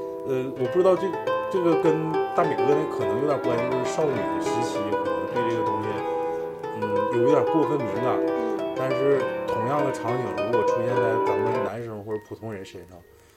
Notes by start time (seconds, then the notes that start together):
Already playing: E3 G3 B3 E4
0.56 A2 A3
0.65 C4
0.96 E4
1.13 A4
1.27 C5
1.56 B4
1.72 G4
1.85 A4
2.14 G4
2.35 G2 A3
2.41 C#4 A4
2.58 G4
2.72 F4
3.01 E4
3.30 C#4
3.44 E4
3.50 F2 A3
3.58 D4
3.71 E4
3.85 G4
4.01 F4
4.08 G#2 E3
4.13 D4 E4
4.46 G#4
4.62 B4
4.75 D5
4.92 B4
5.05 C5
5.28 A2 E3
5.34 C4 B4
5.66 A4
5.83 G4
5.90 E2 E3
5.96 B3 G#4
6.63 A4
6.82 B4
6.96 C5
7.13 B4
7.30 A4
7.47 G#4
7.63 F4
7.79 D4
7.89 G2 E3
7.94 B3 E4
8.28 G4
8.59 E5
8.76 C5
8.90 D5
9.12 A2 F#3
9.17 C4 C5
9.48 B4
9.71 A2 F#3
9.76 B3 D#4
10.08 F#4
10.38 D#5
10.53 B4
10.68 C5
10.88 G2 G3
10.94 E4 B4
11.27 A4
11.46 A2 F#3
11.52 C4 E4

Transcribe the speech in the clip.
呃，我不知道这。这个跟大美哥那可能有点关系，就是少女的时期可能对这个东西，嗯，有一点过分敏感。嗯，但是同样的场景如果出现在咱们男生或者普通人身上，